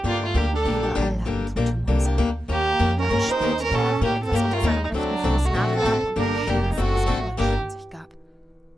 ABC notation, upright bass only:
X:1
M:4/4
L:1/8
Q:"Swing" 1/4=196
K:Gm
V:1 name="Upright bass" clef=bass
G,,2 D,,2 B,,,2 A,,,2 | G,,,2 B,,,2 C,,2 D,,2 | E,,2 F,,2 G,, z E,,2 | B,,2 A,,2 G,,2 E,,2 |
D,,2 C,,2 B,,,2 A,,, z | G,,,2 F,,,2 ^F,,,2 A,,,2 | G,,, z6 z |]